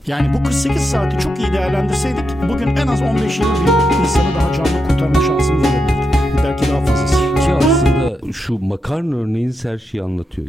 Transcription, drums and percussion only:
3.17 snare soft
3.29 snare soft
3.42 snare medium
3.54 snare medium
3.66 snare medium
3.79 snare medium
3.91 snare medium
4.03 snare medium
4.16 kick medium
4.16 crash medium
4.40 kick medium
4.40 closed hi-hat medium
4.65 snare loud
4.65 closed hi-hat medium
4.89 kick medium
4.89 closed hi-hat medium
5.14 kick medium
5.14 closed hi-hat medium
5.40 closed hi-hat medium
5.63 snare loud
5.63 closed hi-hat medium
5.88 kick medium
5.88 closed hi-hat medium
6.13 kick loud
6.13 closed hi-hat medium
6.38 kick medium
6.38 closed hi-hat medium
6.62 snare loud
6.62 closed hi-hat medium
6.87 kick medium
6.87 closed hi-hat medium
7.12 kick medium
7.12 closed hi-hat medium
7.37 closed hi-hat medium
7.60 snare loud
7.60 closed hi-hat medium
7.86 kick medium
7.86 closed hi-hat medium

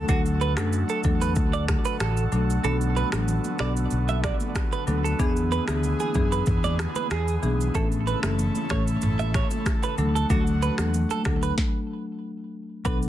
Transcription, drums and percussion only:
0.09 kick loud
0.09 shaker medium
0.26 shaker medium
0.41 shaker soft
0.57 finger snap medium
0.57 cross-stick medium
0.57 shaker medium
0.73 shaker medium
0.89 shaker medium
1.03 kick medium
1.03 shaker soft
1.21 shaker medium
1.36 kick loud
1.36 shaker medium
1.53 shaker soft
1.68 finger snap medium
1.68 kick medium
1.68 cross-stick medium
1.68 shaker medium
1.85 shaker medium
2.00 finger snap medium
2.00 cross-stick medium
2.00 shaker medium
2.17 shaker medium
2.32 shaker soft
2.50 shaker medium
2.64 low conga medium
2.64 shaker medium
2.81 shaker medium
2.96 high conga medium
2.96 shaker soft
3.12 finger snap medium
3.12 cross-stick loud
3.12 high conga medium
3.12 shaker medium
3.28 low conga medium
3.28 shaker medium
3.44 high conga medium
3.44 shaker medium
3.59 finger snap medium
3.59 cross-stick medium
3.59 shaker soft
3.77 shaker medium
3.91 shaker medium
4.08 high conga medium
4.08 shaker soft
4.24 finger snap medium
4.24 kick loud
4.24 cross-stick medium
4.24 shaker medium
4.40 high conga medium
4.40 shaker medium
4.55 finger snap medium
4.55 kick loud
4.55 cross-stick medium
4.55 shaker medium
4.72 shaker medium
4.87 high conga medium
4.87 low conga medium
4.87 shaker soft
5.05 shaker loud
5.19 kick loud
5.19 low conga medium
5.19 shaker medium
5.36 shaker soft
5.51 high conga medium
5.51 shaker soft
5.67 finger snap medium
5.67 cross-stick loud
5.67 high conga medium
5.67 shaker medium
5.84 low conga medium
5.84 shaker medium
6.00 high conga medium
6.00 shaker medium
6.14 kick medium
6.14 shaker soft
6.32 shaker medium
6.46 kick loud
6.46 mid tom medium
6.46 shaker medium
6.64 high conga medium
6.64 shaker soft
6.79 finger snap medium
6.79 cross-stick medium
6.79 shaker medium
6.95 high conga medium
6.95 shaker medium
7.11 finger snap medium
7.11 cross-stick medium
7.11 shaker medium
7.28 shaker medium
7.43 high conga medium
7.43 low conga medium
7.43 shaker soft
7.61 shaker loud
7.75 kick loud
7.75 low conga medium
7.75 shaker medium
7.92 shaker medium
8.07 high conga medium
8.07 shaker soft
8.23 finger snap medium
8.23 cross-stick loud
8.23 high conga medium
8.23 shaker medium
8.39 low conga medium
8.39 shaker medium
8.55 high conga medium
8.55 shaker medium
8.70 finger snap medium
8.70 kick medium
8.70 cross-stick medium
8.70 shaker soft
8.87 shaker medium
9.01 mid tom medium
9.01 shaker medium
9.19 high conga medium
9.19 shaker soft
9.34 finger snap medium
9.34 kick loud
9.34 cross-stick medium
9.34 shaker medium
9.51 high conga medium
9.51 shaker medium
9.66 finger snap medium
9.66 kick loud
9.66 cross-stick medium
9.66 shaker medium
9.83 shaker medium
9.98 high conga medium
9.98 low conga medium
9.98 shaker soft
10.16 shaker loud
10.30 kick loud
10.30 low conga medium
10.30 shaker medium
10.47 shaker medium
10.62 high conga medium
10.62 shaker soft
10.78 finger snap medium
10.78 cross-stick medium
10.78 high conga medium
10.78 shaker medium
10.94 low conga medium
10.94 shaker medium
11.10 high conga medium
11.10 shaker medium
11.25 finger snap medium
11.25 kick medium
11.25 cross-stick medium
11.25 shaker soft
11.43 shaker medium
11.58 kick loud
11.58 snare medium
12.85 kick loud
12.85 shaker medium
13.02 shaker medium

